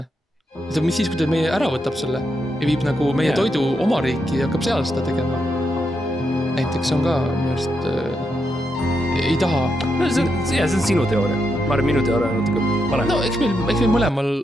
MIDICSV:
0, 0, Header, 1, 11, 480
1, 0, Start_track
1, 0, Key_signature, -4, "minor"
1, 0, Tempo, 726392
1, 359, Time_signature, 3, 2, 24, 8
1, 839, Tempo, 684151
1, 2279, Tempo, 658617
1, 4679, Tempo, 688863
1, 5159, Tempo, 735294
1, 6119, Tempo, 692042
1, 8519, Tempo, 677201
1, 9835, End_track
2, 0, Start_track
2, 0, Title_t, "Flute"
2, 0, Program_c, 0, 73
2, 6115, Note_on_c, 0, 96, 40
2, 6568, Note_off_c, 0, 96, 0
2, 6597, Note_on_c, 0, 96, 41
2, 7533, Note_off_c, 0, 96, 0
2, 7553, Note_on_c, 0, 96, 39
2, 8027, Note_off_c, 0, 96, 0
2, 8037, Note_on_c, 0, 96, 40
2, 8986, Note_off_c, 0, 96, 0
2, 8996, Note_on_c, 0, 85, 44
2, 9835, Note_off_c, 0, 85, 0
2, 9835, End_track
3, 0, Start_track
3, 0, Title_t, "Violin section"
3, 0, Program_c, 1, 48
3, 5882, Note_on_c, 1, 84, 51
3, 6101, Note_off_c, 1, 84, 0
3, 6118, Note_on_c, 1, 82, 58
3, 6598, Note_off_c, 1, 82, 0
3, 6600, Note_on_c, 1, 80, 51
3, 7067, Note_on_c, 1, 79, 52
3, 7075, Note_off_c, 1, 80, 0
3, 7547, Note_on_c, 1, 77, 52
3, 7549, Note_off_c, 1, 79, 0
3, 8024, Note_off_c, 1, 77, 0
3, 8042, Note_on_c, 1, 72, 50
3, 8522, Note_off_c, 1, 72, 0
3, 8765, Note_on_c, 1, 84, 56
3, 8990, Note_off_c, 1, 84, 0
3, 9006, Note_on_c, 1, 82, 61
3, 9486, Note_off_c, 1, 82, 0
3, 9493, Note_on_c, 1, 80, 59
3, 9835, Note_off_c, 1, 80, 0
3, 9835, End_track
4, 0, Start_track
4, 0, Title_t, "Violin section"
4, 0, Program_c, 2, 48
4, 349, Note_on_c, 2, 80, 30
4, 352, Note_on_c, 2, 72, 28
4, 809, Note_off_c, 2, 72, 0
4, 819, Note_on_c, 2, 72, 32
4, 1292, Note_off_c, 2, 80, 0
4, 1323, Note_on_c, 2, 79, 31
4, 1772, Note_off_c, 2, 72, 0
4, 1796, Note_on_c, 2, 72, 31
4, 2729, Note_off_c, 2, 72, 0
4, 2754, Note_on_c, 2, 70, 38
4, 3222, Note_on_c, 2, 77, 38
4, 3223, Note_on_c, 2, 72, 47
4, 3231, Note_off_c, 2, 79, 0
4, 3233, Note_off_c, 2, 70, 0
4, 4161, Note_off_c, 2, 77, 0
4, 4185, Note_on_c, 2, 80, 41
4, 4645, Note_off_c, 2, 72, 0
4, 4692, Note_on_c, 2, 72, 39
4, 5156, Note_off_c, 2, 72, 0
4, 5158, Note_off_c, 2, 80, 0
4, 5169, Note_on_c, 2, 80, 39
4, 5170, Note_on_c, 2, 70, 40
4, 5403, Note_off_c, 2, 70, 0
4, 5406, Note_on_c, 2, 72, 37
4, 5636, Note_off_c, 2, 80, 0
4, 5644, Note_off_c, 2, 72, 0
4, 5659, Note_on_c, 2, 72, 37
4, 5663, Note_on_c, 2, 77, 34
4, 5990, Note_off_c, 2, 72, 0
4, 5999, Note_off_c, 2, 77, 0
4, 6135, Note_on_c, 2, 72, 40
4, 6138, Note_on_c, 2, 65, 38
4, 6349, Note_off_c, 2, 72, 0
4, 6351, Note_off_c, 2, 65, 0
4, 6368, Note_on_c, 2, 77, 35
4, 6371, Note_on_c, 2, 68, 34
4, 6603, Note_off_c, 2, 77, 0
4, 6605, Note_off_c, 2, 68, 0
4, 6611, Note_on_c, 2, 72, 31
4, 6614, Note_on_c, 2, 65, 34
4, 6841, Note_on_c, 2, 68, 32
4, 6843, Note_on_c, 2, 77, 31
4, 6845, Note_off_c, 2, 72, 0
4, 6846, Note_off_c, 2, 65, 0
4, 7076, Note_off_c, 2, 68, 0
4, 7077, Note_off_c, 2, 77, 0
4, 7085, Note_on_c, 2, 65, 34
4, 7085, Note_on_c, 2, 72, 34
4, 7301, Note_off_c, 2, 65, 0
4, 7301, Note_off_c, 2, 72, 0
4, 7315, Note_on_c, 2, 68, 35
4, 7315, Note_on_c, 2, 77, 33
4, 7546, Note_on_c, 2, 72, 40
4, 7549, Note_on_c, 2, 65, 34
4, 7554, Note_off_c, 2, 68, 0
4, 7554, Note_off_c, 2, 77, 0
4, 7773, Note_off_c, 2, 72, 0
4, 7774, Note_off_c, 2, 65, 0
4, 7780, Note_on_c, 2, 77, 34
4, 7784, Note_on_c, 2, 68, 33
4, 8030, Note_off_c, 2, 77, 0
4, 8032, Note_off_c, 2, 68, 0
4, 8035, Note_on_c, 2, 65, 34
4, 8041, Note_on_c, 2, 72, 35
4, 8269, Note_on_c, 2, 68, 33
4, 8271, Note_on_c, 2, 77, 34
4, 8279, Note_off_c, 2, 65, 0
4, 8282, Note_off_c, 2, 72, 0
4, 8504, Note_on_c, 2, 65, 38
4, 8505, Note_on_c, 2, 72, 33
4, 8514, Note_off_c, 2, 68, 0
4, 8515, Note_off_c, 2, 77, 0
4, 8737, Note_off_c, 2, 65, 0
4, 8737, Note_off_c, 2, 72, 0
4, 8759, Note_on_c, 2, 68, 33
4, 8766, Note_on_c, 2, 77, 33
4, 9004, Note_off_c, 2, 68, 0
4, 9007, Note_off_c, 2, 77, 0
4, 9013, Note_on_c, 2, 70, 34
4, 9013, Note_on_c, 2, 73, 39
4, 9234, Note_off_c, 2, 73, 0
4, 9235, Note_off_c, 2, 70, 0
4, 9244, Note_on_c, 2, 65, 37
4, 9247, Note_on_c, 2, 70, 34
4, 9467, Note_off_c, 2, 70, 0
4, 9475, Note_on_c, 2, 70, 38
4, 9484, Note_off_c, 2, 65, 0
4, 9484, Note_on_c, 2, 73, 35
4, 9716, Note_off_c, 2, 70, 0
4, 9721, Note_off_c, 2, 73, 0
4, 9724, Note_on_c, 2, 65, 37
4, 9725, Note_on_c, 2, 70, 35
4, 9835, Note_off_c, 2, 65, 0
4, 9835, Note_off_c, 2, 70, 0
4, 9835, End_track
5, 0, Start_track
5, 0, Title_t, "Clarinet"
5, 0, Program_c, 3, 71
5, 6126, Note_on_c, 3, 65, 40
5, 6574, Note_off_c, 3, 65, 0
5, 6605, Note_on_c, 3, 65, 43
5, 7537, Note_off_c, 3, 65, 0
5, 7561, Note_on_c, 3, 65, 37
5, 8031, Note_off_c, 3, 65, 0
5, 8035, Note_on_c, 3, 65, 40
5, 8985, Note_off_c, 3, 65, 0
5, 9006, Note_on_c, 3, 65, 43
5, 9835, Note_off_c, 3, 65, 0
5, 9835, End_track
6, 0, Start_track
6, 0, Title_t, "French horn section"
6, 0, Program_c, 4, 60
6, 6119, Note_on_c, 4, 60, 37
6, 6121, Note_on_c, 4, 65, 40
6, 8977, Note_off_c, 4, 60, 0
6, 8978, Note_off_c, 4, 65, 0
6, 9002, Note_on_c, 4, 61, 37
6, 9005, Note_on_c, 4, 65, 37
6, 9835, Note_off_c, 4, 61, 0
6, 9835, Note_off_c, 4, 65, 0
6, 9835, End_track
7, 0, Start_track
7, 0, Title_t, "Viola section"
7, 0, Program_c, 5, 48
7, 361, Note_on_c, 5, 60, 30
7, 363, Note_on_c, 5, 68, 31
7, 586, Note_off_c, 5, 68, 0
7, 602, Note_on_c, 5, 72, 29
7, 814, Note_off_c, 5, 60, 0
7, 838, Note_on_c, 5, 60, 31
7, 838, Note_on_c, 5, 70, 33
7, 840, Note_off_c, 5, 72, 0
7, 1085, Note_off_c, 5, 70, 0
7, 1087, Note_on_c, 5, 68, 35
7, 1315, Note_off_c, 5, 60, 0
7, 1321, Note_off_c, 5, 68, 0
7, 1326, Note_on_c, 5, 65, 31
7, 1330, Note_on_c, 5, 58, 32
7, 1803, Note_off_c, 5, 65, 0
7, 1804, Note_on_c, 5, 70, 34
7, 1805, Note_off_c, 5, 58, 0
7, 1808, Note_on_c, 5, 60, 33
7, 2044, Note_off_c, 5, 70, 0
7, 2046, Note_on_c, 5, 68, 34
7, 2274, Note_on_c, 5, 67, 36
7, 2280, Note_off_c, 5, 68, 0
7, 2513, Note_off_c, 5, 67, 0
7, 2524, Note_on_c, 5, 67, 40
7, 2736, Note_off_c, 5, 60, 0
7, 2747, Note_on_c, 5, 61, 39
7, 2980, Note_off_c, 5, 61, 0
7, 2989, Note_on_c, 5, 61, 41
7, 3222, Note_off_c, 5, 67, 0
7, 3226, Note_off_c, 5, 61, 0
7, 3231, Note_on_c, 5, 68, 40
7, 3232, Note_on_c, 5, 60, 46
7, 3462, Note_off_c, 5, 68, 0
7, 3471, Note_on_c, 5, 68, 44
7, 3699, Note_off_c, 5, 68, 0
7, 3707, Note_on_c, 5, 67, 47
7, 3938, Note_off_c, 5, 67, 0
7, 3939, Note_on_c, 5, 65, 48
7, 4174, Note_off_c, 5, 60, 0
7, 4182, Note_on_c, 5, 60, 43
7, 4185, Note_off_c, 5, 65, 0
7, 4186, Note_on_c, 5, 68, 47
7, 4433, Note_off_c, 5, 68, 0
7, 4439, Note_on_c, 5, 67, 43
7, 4667, Note_off_c, 5, 60, 0
7, 4677, Note_off_c, 5, 67, 0
7, 4682, Note_on_c, 5, 65, 40
7, 4685, Note_on_c, 5, 60, 39
7, 4914, Note_on_c, 5, 68, 46
7, 4917, Note_off_c, 5, 65, 0
7, 5152, Note_off_c, 5, 60, 0
7, 5160, Note_on_c, 5, 60, 42
7, 5631, Note_off_c, 5, 60, 0
7, 5636, Note_off_c, 5, 68, 0
7, 5640, Note_on_c, 5, 60, 36
7, 5644, Note_on_c, 5, 68, 38
7, 5980, Note_off_c, 5, 60, 0
7, 5982, Note_off_c, 5, 68, 0
7, 6123, Note_on_c, 5, 65, 38
7, 6130, Note_on_c, 5, 56, 34
7, 6343, Note_off_c, 5, 65, 0
7, 6346, Note_off_c, 5, 56, 0
7, 6363, Note_on_c, 5, 68, 38
7, 6367, Note_on_c, 5, 60, 35
7, 6601, Note_off_c, 5, 68, 0
7, 6601, Note_on_c, 5, 56, 34
7, 6603, Note_off_c, 5, 60, 0
7, 6605, Note_on_c, 5, 65, 36
7, 6839, Note_off_c, 5, 56, 0
7, 6841, Note_off_c, 5, 65, 0
7, 6841, Note_on_c, 5, 68, 33
7, 6846, Note_on_c, 5, 60, 37
7, 7076, Note_off_c, 5, 68, 0
7, 7078, Note_off_c, 5, 60, 0
7, 7084, Note_on_c, 5, 56, 38
7, 7087, Note_on_c, 5, 65, 37
7, 7301, Note_off_c, 5, 56, 0
7, 7302, Note_off_c, 5, 65, 0
7, 7321, Note_on_c, 5, 60, 34
7, 7323, Note_on_c, 5, 68, 34
7, 7557, Note_off_c, 5, 60, 0
7, 7557, Note_on_c, 5, 56, 36
7, 7557, Note_on_c, 5, 65, 36
7, 7558, Note_off_c, 5, 68, 0
7, 7779, Note_off_c, 5, 56, 0
7, 7779, Note_off_c, 5, 65, 0
7, 7801, Note_on_c, 5, 60, 36
7, 7801, Note_on_c, 5, 68, 39
7, 8040, Note_off_c, 5, 60, 0
7, 8040, Note_off_c, 5, 68, 0
7, 8041, Note_on_c, 5, 56, 38
7, 8043, Note_on_c, 5, 65, 35
7, 8282, Note_off_c, 5, 56, 0
7, 8283, Note_off_c, 5, 65, 0
7, 8284, Note_on_c, 5, 60, 36
7, 8288, Note_on_c, 5, 68, 38
7, 8522, Note_off_c, 5, 60, 0
7, 8523, Note_off_c, 5, 68, 0
7, 8533, Note_on_c, 5, 56, 36
7, 8534, Note_on_c, 5, 65, 35
7, 8752, Note_off_c, 5, 56, 0
7, 8753, Note_off_c, 5, 65, 0
7, 8774, Note_on_c, 5, 60, 34
7, 8774, Note_on_c, 5, 68, 33
7, 9011, Note_off_c, 5, 60, 0
7, 9011, Note_off_c, 5, 68, 0
7, 9014, Note_on_c, 5, 53, 39
7, 9015, Note_on_c, 5, 61, 37
7, 9235, Note_off_c, 5, 53, 0
7, 9235, Note_off_c, 5, 61, 0
7, 9255, Note_on_c, 5, 58, 36
7, 9259, Note_off_c, 5, 58, 0
7, 9259, Note_on_c, 5, 58, 34
7, 9491, Note_off_c, 5, 58, 0
7, 9499, Note_on_c, 5, 53, 38
7, 9500, Note_on_c, 5, 61, 37
7, 9728, Note_off_c, 5, 53, 0
7, 9729, Note_off_c, 5, 61, 0
7, 9735, Note_on_c, 5, 58, 35
7, 9738, Note_off_c, 5, 58, 0
7, 9738, Note_on_c, 5, 58, 39
7, 9835, Note_off_c, 5, 58, 0
7, 9835, End_track
8, 0, Start_track
8, 0, Title_t, "Grand piano"
8, 0, Program_c, 6, 0
8, 365, Note_on_c, 6, 41, 30
8, 474, Control_c, 6, 64, 127
8, 521, Note_on_c, 6, 56, 30
8, 680, Note_on_c, 6, 60, 25
8, 777, Note_off_c, 6, 56, 0
8, 849, Note_on_c, 6, 65, 31
8, 938, Note_off_c, 6, 60, 0
8, 1024, Note_on_c, 6, 68, 29
8, 1107, Note_off_c, 6, 65, 0
8, 1189, Note_on_c, 6, 65, 26
8, 1271, Note_off_c, 6, 68, 0
8, 1300, Note_off_c, 6, 41, 0
8, 1331, Note_on_c, 6, 56, 29
8, 1431, Note_off_c, 6, 65, 0
8, 1480, Note_on_c, 6, 48, 29
8, 1581, Note_off_c, 6, 56, 0
8, 1639, Note_on_c, 6, 56, 28
8, 1737, Note_off_c, 6, 48, 0
8, 1801, Note_off_c, 6, 56, 0
8, 1807, Note_on_c, 6, 36, 37
8, 1817, Control_c, 6, 64, 0
8, 1919, Control_c, 6, 64, 127
8, 1963, Note_on_c, 6, 58, 32
8, 2138, Note_on_c, 6, 60, 30
8, 2216, Note_off_c, 6, 58, 0
8, 2295, Note_on_c, 6, 64, 33
8, 2382, Note_off_c, 6, 60, 0
8, 2454, Note_on_c, 6, 70, 35
8, 2540, Note_off_c, 6, 64, 0
8, 2608, Note_on_c, 6, 64, 36
8, 2696, Note_off_c, 6, 70, 0
8, 2772, Note_on_c, 6, 58, 38
8, 2854, Note_off_c, 6, 64, 0
8, 2926, Note_on_c, 6, 43, 32
8, 3018, Note_off_c, 6, 58, 0
8, 3092, Note_on_c, 6, 58, 34
8, 3176, Note_off_c, 6, 43, 0
8, 3206, Note_off_c, 6, 36, 0
8, 3242, Note_off_c, 6, 58, 0
8, 3246, Control_c, 6, 64, 0
8, 3253, Note_on_c, 6, 41, 44
8, 3348, Control_c, 6, 64, 127
8, 3414, Note_on_c, 6, 56, 38
8, 3580, Note_on_c, 6, 60, 36
8, 3653, Note_off_c, 6, 56, 0
8, 3743, Note_on_c, 6, 65, 42
8, 3814, Note_off_c, 6, 60, 0
8, 3901, Note_on_c, 6, 68, 43
8, 3976, Note_off_c, 6, 65, 0
8, 4060, Note_on_c, 6, 65, 41
8, 4140, Note_off_c, 6, 68, 0
8, 4202, Note_on_c, 6, 56, 39
8, 4304, Note_off_c, 6, 65, 0
8, 4370, Note_on_c, 6, 48, 43
8, 4457, Note_off_c, 6, 56, 0
8, 4538, Note_on_c, 6, 56, 35
8, 4622, Note_off_c, 6, 48, 0
8, 4659, Note_off_c, 6, 41, 0
8, 4689, Control_c, 6, 64, 0
8, 4695, Note_on_c, 6, 41, 47
8, 4784, Note_off_c, 6, 56, 0
8, 4808, Control_c, 6, 64, 127
8, 4846, Note_on_c, 6, 48, 43
8, 4999, Note_on_c, 6, 60, 35
8, 5098, Note_off_c, 6, 48, 0
8, 5149, Note_on_c, 6, 65, 43
8, 5254, Note_off_c, 6, 60, 0
8, 5313, Note_on_c, 6, 68, 40
8, 5409, Note_off_c, 6, 65, 0
8, 5474, Note_on_c, 6, 65, 34
8, 5574, Note_off_c, 6, 68, 0
8, 5645, Note_on_c, 6, 56, 36
8, 5735, Note_off_c, 6, 65, 0
8, 5811, Note_on_c, 6, 48, 32
8, 5903, Note_off_c, 6, 56, 0
8, 5969, Note_on_c, 6, 56, 29
8, 6063, Note_off_c, 6, 48, 0
8, 6100, Note_off_c, 6, 41, 0
8, 6121, Note_off_c, 6, 56, 0
8, 6129, Note_on_c, 6, 41, 47
8, 6132, Control_c, 6, 64, 0
8, 6258, Control_c, 6, 64, 127
8, 6372, Note_on_c, 6, 48, 35
8, 6595, Note_on_c, 6, 53, 36
8, 6750, Note_off_c, 6, 48, 0
8, 6836, Note_on_c, 6, 60, 35
8, 6979, Note_off_c, 6, 53, 0
8, 7068, Note_on_c, 6, 61, 30
8, 7215, Note_off_c, 6, 60, 0
8, 7302, Note_on_c, 6, 60, 32
8, 7309, Note_off_c, 6, 61, 0
8, 7530, Note_off_c, 6, 41, 0
8, 7533, Note_on_c, 6, 44, 44
8, 7547, Note_off_c, 6, 60, 0
8, 7565, Control_c, 6, 64, 0
8, 7694, Control_c, 6, 64, 127
8, 7797, Note_on_c, 6, 56, 35
8, 8043, Note_on_c, 6, 53, 37
8, 8184, Note_off_c, 6, 56, 0
8, 8284, Note_on_c, 6, 60, 36
8, 8427, Note_off_c, 6, 53, 0
8, 8509, Note_on_c, 6, 61, 30
8, 8667, Note_off_c, 6, 60, 0
8, 8757, Note_off_c, 6, 61, 0
8, 8757, Note_on_c, 6, 60, 35
8, 8967, Note_off_c, 6, 44, 0
8, 8986, Note_on_c, 6, 46, 47
8, 9003, Note_off_c, 6, 60, 0
8, 9017, Control_c, 6, 64, 0
8, 9134, Control_c, 6, 64, 127
8, 9238, Note_on_c, 6, 58, 37
8, 9486, Note_on_c, 6, 53, 42
8, 9622, Note_off_c, 6, 58, 0
8, 9719, Note_on_c, 6, 61, 34
8, 9835, Note_off_c, 6, 46, 0
8, 9835, Note_off_c, 6, 53, 0
8, 9835, Note_off_c, 6, 61, 0
8, 9835, End_track
9, 0, Start_track
9, 0, Title_t, "Cello section"
9, 0, Program_c, 7, 48
9, 357, Note_on_c, 7, 41, 30
9, 1296, Note_off_c, 7, 41, 0
9, 1330, Note_on_c, 7, 37, 31
9, 1805, Note_off_c, 7, 37, 0
9, 1805, Note_on_c, 7, 36, 36
9, 2734, Note_off_c, 7, 36, 0
9, 2758, Note_on_c, 7, 40, 37
9, 3236, Note_off_c, 7, 40, 0
9, 3240, Note_on_c, 7, 41, 45
9, 5991, Note_off_c, 7, 41, 0
9, 6124, Note_on_c, 7, 41, 46
9, 6543, Note_off_c, 7, 41, 0
9, 6606, Note_on_c, 7, 41, 41
9, 7023, Note_off_c, 7, 41, 0
9, 7085, Note_on_c, 7, 41, 41
9, 7501, Note_off_c, 7, 41, 0
9, 7563, Note_on_c, 7, 44, 47
9, 7984, Note_off_c, 7, 44, 0
9, 8049, Note_on_c, 7, 44, 43
9, 8469, Note_off_c, 7, 44, 0
9, 8533, Note_on_c, 7, 44, 45
9, 8955, Note_off_c, 7, 44, 0
9, 9010, Note_on_c, 7, 46, 47
9, 9432, Note_off_c, 7, 46, 0
9, 9493, Note_on_c, 7, 46, 50
9, 9835, Note_off_c, 7, 46, 0
9, 9835, End_track
10, 0, Start_track
10, 0, Title_t, "Double bass section"
10, 0, Program_c, 8, 48
10, 6122, Note_on_c, 8, 29, 43
10, 6543, Note_off_c, 8, 29, 0
10, 6597, Note_on_c, 8, 29, 47
10, 7018, Note_off_c, 8, 29, 0
10, 7078, Note_on_c, 8, 29, 44
10, 7497, Note_off_c, 8, 29, 0
10, 7550, Note_on_c, 8, 32, 43
10, 7978, Note_off_c, 8, 32, 0
10, 8037, Note_on_c, 8, 32, 52
10, 8463, Note_off_c, 8, 32, 0
10, 8518, Note_on_c, 8, 32, 51
10, 8947, Note_off_c, 8, 32, 0
10, 9013, Note_on_c, 8, 34, 45
10, 9433, Note_off_c, 8, 34, 0
10, 9489, Note_on_c, 8, 34, 51
10, 9835, Note_off_c, 8, 34, 0
10, 9835, End_track
11, 0, Start_track
11, 0, Title_t, "Drums"
11, 6131, Note_on_c, 9, 81, 26
11, 6200, Note_off_c, 9, 81, 0
11, 9835, End_track
0, 0, End_of_file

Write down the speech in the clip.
mm. -hmm. mis siis, kui ta meie ära võtab selle ja viib nagu meie yeah. toidu oma riiki ja hakkab seal seda tegema. Näiteks on ka minu arust äh, noh, ei taha. no see on, ja see on sinu teooria, ma arvan, minu teooria on natuke parem no eks meil, eks meil mõlemal